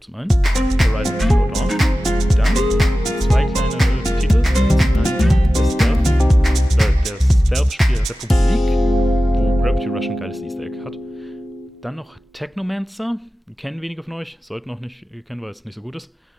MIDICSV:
0, 0, Header, 1, 7, 480
1, 0, Start_track
1, 0, Key_signature, -4, "minor"
1, 0, Tempo, 500000
1, 293, Time_signature, 4, 2, 24, 8
1, 13402, End_track
2, 0, Start_track
2, 0, Title_t, "Nylon-string guitar"
2, 0, Program_c, 0, 24
2, 290, Note_on_c, 0, 65, 75
2, 425, Note_off_c, 0, 65, 0
2, 530, Note_on_c, 0, 72, 73
2, 658, Note_off_c, 0, 72, 0
2, 768, Note_on_c, 0, 60, 80
2, 897, Note_off_c, 0, 60, 0
2, 1010, Note_on_c, 0, 65, 96
2, 1138, Note_off_c, 0, 65, 0
2, 1251, Note_on_c, 0, 68, 81
2, 1386, Note_off_c, 0, 68, 0
2, 1491, Note_on_c, 0, 72, 69
2, 1618, Note_off_c, 0, 72, 0
2, 1733, Note_on_c, 0, 60, 75
2, 1860, Note_off_c, 0, 60, 0
2, 1972, Note_on_c, 0, 65, 92
2, 2099, Note_off_c, 0, 65, 0
2, 2212, Note_on_c, 0, 65, 77
2, 2346, Note_off_c, 0, 65, 0
2, 2453, Note_on_c, 0, 72, 76
2, 2580, Note_off_c, 0, 72, 0
2, 2691, Note_on_c, 0, 60, 85
2, 2819, Note_off_c, 0, 60, 0
2, 2932, Note_on_c, 0, 65, 94
2, 3059, Note_off_c, 0, 65, 0
2, 3171, Note_on_c, 0, 68, 79
2, 3306, Note_off_c, 0, 68, 0
2, 3410, Note_on_c, 0, 72, 73
2, 3538, Note_off_c, 0, 72, 0
2, 3653, Note_on_c, 0, 60, 74
2, 3779, Note_off_c, 0, 60, 0
2, 3892, Note_on_c, 0, 65, 98
2, 4019, Note_off_c, 0, 65, 0
2, 4131, Note_on_c, 0, 65, 83
2, 4266, Note_off_c, 0, 65, 0
2, 4372, Note_on_c, 0, 72, 77
2, 4499, Note_off_c, 0, 72, 0
2, 4614, Note_on_c, 0, 60, 86
2, 4740, Note_off_c, 0, 60, 0
2, 4851, Note_on_c, 0, 65, 103
2, 4979, Note_off_c, 0, 65, 0
2, 5092, Note_on_c, 0, 67, 81
2, 5226, Note_off_c, 0, 67, 0
2, 5331, Note_on_c, 0, 72, 71
2, 5458, Note_off_c, 0, 72, 0
2, 5571, Note_on_c, 0, 60, 75
2, 5699, Note_off_c, 0, 60, 0
2, 5813, Note_on_c, 0, 65, 95
2, 5940, Note_off_c, 0, 65, 0
2, 7971, Note_on_c, 0, 65, 95
2, 8195, Note_off_c, 0, 65, 0
2, 13402, End_track
3, 0, Start_track
3, 0, Title_t, "Tine electric piano"
3, 0, Program_c, 1, 4
3, 4513, Note_on_c, 1, 63, 69
3, 4514, Note_on_c, 1, 60, 76
3, 4514, Note_on_c, 1, 67, 85
3, 4630, Note_off_c, 1, 60, 0
3, 4630, Note_off_c, 1, 63, 0
3, 4631, Note_off_c, 1, 67, 0
3, 5330, Note_on_c, 1, 60, 78
3, 5331, Note_on_c, 1, 63, 72
3, 5331, Note_on_c, 1, 67, 81
3, 5919, Note_off_c, 1, 60, 0
3, 5919, Note_off_c, 1, 63, 0
3, 5919, Note_off_c, 1, 67, 0
3, 5950, Note_on_c, 1, 60, 71
3, 5951, Note_on_c, 1, 63, 70
3, 5951, Note_on_c, 1, 67, 84
3, 6291, Note_off_c, 1, 60, 0
3, 6291, Note_off_c, 1, 63, 0
3, 6291, Note_off_c, 1, 67, 0
3, 7971, Note_on_c, 1, 65, 83
3, 7971, Note_on_c, 1, 68, 92
3, 7972, Note_on_c, 1, 60, 88
3, 11188, Note_off_c, 1, 65, 0
3, 11188, Note_off_c, 1, 68, 0
3, 11189, Note_off_c, 1, 60, 0
3, 13402, End_track
4, 0, Start_track
4, 0, Title_t, "Analog synth pad"
4, 0, Program_c, 2, 89
4, 293, Note_on_c, 2, 60, 75
4, 293, Note_on_c, 2, 68, 75
4, 294, Note_on_c, 2, 56, 76
4, 294, Note_on_c, 2, 72, 93
4, 295, Note_on_c, 2, 53, 83
4, 2194, Note_off_c, 2, 72, 0
4, 2216, Note_on_c, 2, 70, 93
4, 4094, Note_off_c, 2, 60, 0
4, 4094, Note_off_c, 2, 68, 0
4, 4095, Note_off_c, 2, 56, 0
4, 4096, Note_off_c, 2, 53, 0
4, 4115, Note_off_c, 2, 70, 0
4, 4129, Note_on_c, 2, 55, 73
4, 4130, Note_on_c, 2, 67, 76
4, 4131, Note_on_c, 2, 51, 81
4, 4132, Note_on_c, 2, 60, 77
4, 4133, Note_on_c, 2, 72, 92
4, 6031, Note_off_c, 2, 55, 0
4, 6032, Note_off_c, 2, 67, 0
4, 6033, Note_off_c, 2, 51, 0
4, 6033, Note_off_c, 2, 60, 0
4, 6034, Note_off_c, 2, 72, 0
4, 7973, Note_on_c, 2, 72, 78
4, 7974, Note_on_c, 2, 56, 81
4, 7974, Note_on_c, 2, 60, 80
4, 7974, Note_on_c, 2, 65, 74
4, 7974, Note_on_c, 2, 77, 93
4, 11190, Note_off_c, 2, 72, 0
4, 11191, Note_off_c, 2, 56, 0
4, 11191, Note_off_c, 2, 60, 0
4, 11191, Note_off_c, 2, 65, 0
4, 11191, Note_off_c, 2, 77, 0
4, 13402, End_track
5, 0, Start_track
5, 0, Title_t, "Pan flute"
5, 0, Program_c, 3, 75
5, 532, Note_on_c, 3, 60, 85
5, 715, Note_off_c, 3, 60, 0
5, 1151, Note_on_c, 3, 58, 89
5, 1311, Note_off_c, 3, 58, 0
5, 1626, Note_on_c, 3, 63, 86
5, 1693, Note_off_c, 3, 63, 0
5, 1729, Note_on_c, 3, 63, 75
5, 1821, Note_off_c, 3, 63, 0
5, 2451, Note_on_c, 3, 68, 90
5, 2833, Note_off_c, 3, 68, 0
5, 4371, Note_on_c, 3, 55, 87
5, 4555, Note_off_c, 3, 55, 0
5, 4993, Note_on_c, 3, 53, 92
5, 5153, Note_off_c, 3, 53, 0
5, 5572, Note_on_c, 3, 58, 89
5, 5756, Note_off_c, 3, 58, 0
5, 13402, End_track
6, 0, Start_track
6, 0, Title_t, "Sub bass"
6, 0, Program_c, 4, 38
6, 291, Note_on_c, 4, 29, 96
6, 630, Note_off_c, 4, 29, 0
6, 673, Note_on_c, 4, 29, 86
6, 982, Note_off_c, 4, 29, 0
6, 1152, Note_on_c, 4, 29, 95
6, 1462, Note_off_c, 4, 29, 0
6, 1491, Note_on_c, 4, 29, 76
6, 1606, Note_off_c, 4, 29, 0
6, 1874, Note_on_c, 4, 29, 86
6, 2183, Note_off_c, 4, 29, 0
6, 2211, Note_on_c, 4, 29, 101
6, 2551, Note_off_c, 4, 29, 0
6, 2595, Note_on_c, 4, 29, 88
6, 2904, Note_off_c, 4, 29, 0
6, 3074, Note_on_c, 4, 29, 93
6, 3383, Note_off_c, 4, 29, 0
6, 3413, Note_on_c, 4, 29, 80
6, 3527, Note_off_c, 4, 29, 0
6, 3794, Note_on_c, 4, 29, 82
6, 4103, Note_off_c, 4, 29, 0
6, 4132, Note_on_c, 4, 36, 94
6, 4471, Note_off_c, 4, 36, 0
6, 4514, Note_on_c, 4, 36, 93
6, 4823, Note_off_c, 4, 36, 0
6, 4993, Note_on_c, 4, 36, 94
6, 5303, Note_off_c, 4, 36, 0
6, 5333, Note_on_c, 4, 36, 81
6, 5447, Note_off_c, 4, 36, 0
6, 5713, Note_on_c, 4, 36, 86
6, 6022, Note_off_c, 4, 36, 0
6, 6052, Note_on_c, 4, 36, 101
6, 6391, Note_off_c, 4, 36, 0
6, 6433, Note_on_c, 4, 36, 94
6, 6743, Note_off_c, 4, 36, 0
6, 6910, Note_on_c, 4, 36, 94
6, 7221, Note_off_c, 4, 36, 0
6, 7253, Note_on_c, 4, 36, 80
6, 7367, Note_off_c, 4, 36, 0
6, 7633, Note_on_c, 4, 31, 86
6, 7714, Note_off_c, 4, 31, 0
6, 7973, Note_on_c, 4, 29, 98
6, 9374, Note_off_c, 4, 29, 0
6, 13402, End_track
7, 0, Start_track
7, 0, Title_t, "Drums"
7, 291, Note_on_c, 9, 36, 114
7, 293, Note_on_c, 9, 82, 52
7, 387, Note_off_c, 9, 36, 0
7, 389, Note_off_c, 9, 82, 0
7, 430, Note_on_c, 9, 39, 63
7, 432, Note_on_c, 9, 82, 36
7, 526, Note_off_c, 9, 39, 0
7, 528, Note_off_c, 9, 82, 0
7, 531, Note_on_c, 9, 82, 84
7, 627, Note_off_c, 9, 82, 0
7, 675, Note_on_c, 9, 82, 38
7, 769, Note_on_c, 9, 39, 108
7, 771, Note_off_c, 9, 82, 0
7, 771, Note_on_c, 9, 36, 113
7, 771, Note_on_c, 9, 82, 51
7, 865, Note_off_c, 9, 39, 0
7, 867, Note_off_c, 9, 36, 0
7, 867, Note_off_c, 9, 82, 0
7, 1009, Note_on_c, 9, 82, 91
7, 1105, Note_off_c, 9, 82, 0
7, 1150, Note_on_c, 9, 82, 39
7, 1246, Note_off_c, 9, 82, 0
7, 1250, Note_on_c, 9, 82, 53
7, 1251, Note_on_c, 9, 36, 119
7, 1346, Note_off_c, 9, 82, 0
7, 1347, Note_off_c, 9, 36, 0
7, 1490, Note_on_c, 9, 82, 86
7, 1586, Note_off_c, 9, 82, 0
7, 1633, Note_on_c, 9, 82, 38
7, 1728, Note_on_c, 9, 39, 106
7, 1729, Note_off_c, 9, 82, 0
7, 1730, Note_on_c, 9, 82, 50
7, 1732, Note_on_c, 9, 36, 103
7, 1824, Note_off_c, 9, 39, 0
7, 1826, Note_off_c, 9, 82, 0
7, 1828, Note_off_c, 9, 36, 0
7, 1971, Note_on_c, 9, 82, 86
7, 2067, Note_off_c, 9, 82, 0
7, 2115, Note_on_c, 9, 82, 40
7, 2211, Note_off_c, 9, 82, 0
7, 2212, Note_on_c, 9, 36, 117
7, 2215, Note_on_c, 9, 82, 55
7, 2308, Note_off_c, 9, 36, 0
7, 2311, Note_off_c, 9, 82, 0
7, 2354, Note_on_c, 9, 39, 60
7, 2356, Note_on_c, 9, 82, 35
7, 2450, Note_off_c, 9, 39, 0
7, 2452, Note_off_c, 9, 82, 0
7, 2455, Note_on_c, 9, 82, 91
7, 2551, Note_off_c, 9, 82, 0
7, 2596, Note_on_c, 9, 82, 40
7, 2691, Note_on_c, 9, 36, 111
7, 2692, Note_off_c, 9, 82, 0
7, 2695, Note_on_c, 9, 39, 107
7, 2697, Note_on_c, 9, 82, 55
7, 2787, Note_off_c, 9, 36, 0
7, 2791, Note_off_c, 9, 39, 0
7, 2793, Note_off_c, 9, 82, 0
7, 2936, Note_on_c, 9, 82, 96
7, 3032, Note_off_c, 9, 82, 0
7, 3080, Note_on_c, 9, 82, 40
7, 3171, Note_on_c, 9, 36, 119
7, 3176, Note_off_c, 9, 82, 0
7, 3178, Note_on_c, 9, 82, 54
7, 3267, Note_off_c, 9, 36, 0
7, 3274, Note_off_c, 9, 82, 0
7, 3416, Note_on_c, 9, 82, 93
7, 3512, Note_off_c, 9, 82, 0
7, 3558, Note_on_c, 9, 82, 39
7, 3651, Note_on_c, 9, 36, 109
7, 3653, Note_on_c, 9, 39, 107
7, 3654, Note_off_c, 9, 82, 0
7, 3655, Note_on_c, 9, 82, 51
7, 3747, Note_off_c, 9, 36, 0
7, 3749, Note_off_c, 9, 39, 0
7, 3751, Note_off_c, 9, 82, 0
7, 3892, Note_on_c, 9, 82, 90
7, 3988, Note_off_c, 9, 82, 0
7, 4034, Note_on_c, 9, 82, 41
7, 4127, Note_on_c, 9, 63, 114
7, 4129, Note_on_c, 9, 64, 87
7, 4130, Note_off_c, 9, 82, 0
7, 4130, Note_on_c, 9, 62, 54
7, 4131, Note_on_c, 9, 82, 53
7, 4132, Note_on_c, 9, 36, 125
7, 4223, Note_off_c, 9, 63, 0
7, 4225, Note_off_c, 9, 64, 0
7, 4226, Note_off_c, 9, 62, 0
7, 4227, Note_off_c, 9, 82, 0
7, 4228, Note_off_c, 9, 36, 0
7, 4272, Note_on_c, 9, 39, 64
7, 4274, Note_on_c, 9, 82, 39
7, 4368, Note_off_c, 9, 39, 0
7, 4370, Note_off_c, 9, 82, 0
7, 4371, Note_on_c, 9, 82, 92
7, 4467, Note_off_c, 9, 82, 0
7, 4511, Note_on_c, 9, 64, 92
7, 4513, Note_on_c, 9, 63, 62
7, 4513, Note_on_c, 9, 82, 41
7, 4515, Note_on_c, 9, 62, 39
7, 4607, Note_off_c, 9, 64, 0
7, 4609, Note_off_c, 9, 63, 0
7, 4609, Note_off_c, 9, 82, 0
7, 4610, Note_on_c, 9, 39, 102
7, 4611, Note_off_c, 9, 62, 0
7, 4612, Note_on_c, 9, 82, 54
7, 4613, Note_on_c, 9, 36, 120
7, 4706, Note_off_c, 9, 39, 0
7, 4708, Note_off_c, 9, 82, 0
7, 4709, Note_off_c, 9, 36, 0
7, 4752, Note_on_c, 9, 63, 99
7, 4848, Note_off_c, 9, 63, 0
7, 4850, Note_on_c, 9, 82, 95
7, 4851, Note_on_c, 9, 62, 51
7, 4946, Note_off_c, 9, 82, 0
7, 4947, Note_off_c, 9, 62, 0
7, 4985, Note_on_c, 9, 63, 111
7, 4991, Note_on_c, 9, 82, 42
7, 5081, Note_off_c, 9, 63, 0
7, 5087, Note_off_c, 9, 82, 0
7, 5090, Note_on_c, 9, 82, 55
7, 5092, Note_on_c, 9, 36, 123
7, 5092, Note_on_c, 9, 64, 81
7, 5186, Note_off_c, 9, 82, 0
7, 5188, Note_off_c, 9, 36, 0
7, 5188, Note_off_c, 9, 64, 0
7, 5231, Note_on_c, 9, 62, 40
7, 5327, Note_off_c, 9, 62, 0
7, 5329, Note_on_c, 9, 82, 93
7, 5425, Note_off_c, 9, 82, 0
7, 5470, Note_on_c, 9, 82, 41
7, 5566, Note_off_c, 9, 82, 0
7, 5569, Note_on_c, 9, 39, 107
7, 5571, Note_on_c, 9, 82, 53
7, 5572, Note_on_c, 9, 36, 110
7, 5572, Note_on_c, 9, 63, 97
7, 5574, Note_on_c, 9, 62, 50
7, 5665, Note_off_c, 9, 39, 0
7, 5667, Note_off_c, 9, 82, 0
7, 5668, Note_off_c, 9, 36, 0
7, 5668, Note_off_c, 9, 63, 0
7, 5670, Note_off_c, 9, 62, 0
7, 5710, Note_on_c, 9, 63, 65
7, 5806, Note_off_c, 9, 63, 0
7, 5810, Note_on_c, 9, 82, 96
7, 5815, Note_on_c, 9, 64, 87
7, 5906, Note_off_c, 9, 82, 0
7, 5911, Note_off_c, 9, 64, 0
7, 5952, Note_on_c, 9, 82, 42
7, 6048, Note_off_c, 9, 82, 0
7, 6052, Note_on_c, 9, 36, 127
7, 6052, Note_on_c, 9, 82, 55
7, 6148, Note_off_c, 9, 36, 0
7, 6148, Note_off_c, 9, 82, 0
7, 6191, Note_on_c, 9, 39, 60
7, 6193, Note_on_c, 9, 82, 38
7, 6287, Note_off_c, 9, 39, 0
7, 6289, Note_off_c, 9, 82, 0
7, 6293, Note_on_c, 9, 82, 97
7, 6389, Note_off_c, 9, 82, 0
7, 6435, Note_on_c, 9, 82, 41
7, 6531, Note_off_c, 9, 82, 0
7, 6531, Note_on_c, 9, 36, 123
7, 6532, Note_on_c, 9, 39, 102
7, 6534, Note_on_c, 9, 82, 55
7, 6627, Note_off_c, 9, 36, 0
7, 6628, Note_off_c, 9, 39, 0
7, 6630, Note_off_c, 9, 82, 0
7, 6774, Note_on_c, 9, 82, 99
7, 6870, Note_off_c, 9, 82, 0
7, 6916, Note_on_c, 9, 82, 44
7, 7011, Note_on_c, 9, 36, 118
7, 7012, Note_off_c, 9, 82, 0
7, 7014, Note_on_c, 9, 82, 55
7, 7107, Note_off_c, 9, 36, 0
7, 7110, Note_off_c, 9, 82, 0
7, 7155, Note_on_c, 9, 82, 40
7, 7251, Note_off_c, 9, 82, 0
7, 7253, Note_on_c, 9, 82, 98
7, 7349, Note_off_c, 9, 82, 0
7, 7395, Note_on_c, 9, 82, 40
7, 7491, Note_off_c, 9, 82, 0
7, 7491, Note_on_c, 9, 36, 117
7, 7491, Note_on_c, 9, 39, 106
7, 7493, Note_on_c, 9, 82, 54
7, 7587, Note_off_c, 9, 36, 0
7, 7587, Note_off_c, 9, 39, 0
7, 7589, Note_off_c, 9, 82, 0
7, 7633, Note_on_c, 9, 82, 38
7, 7729, Note_off_c, 9, 82, 0
7, 7732, Note_on_c, 9, 82, 95
7, 7828, Note_off_c, 9, 82, 0
7, 7874, Note_on_c, 9, 82, 42
7, 7968, Note_on_c, 9, 49, 82
7, 7970, Note_off_c, 9, 82, 0
7, 7971, Note_on_c, 9, 36, 113
7, 8064, Note_off_c, 9, 49, 0
7, 8067, Note_off_c, 9, 36, 0
7, 13402, End_track
0, 0, End_of_file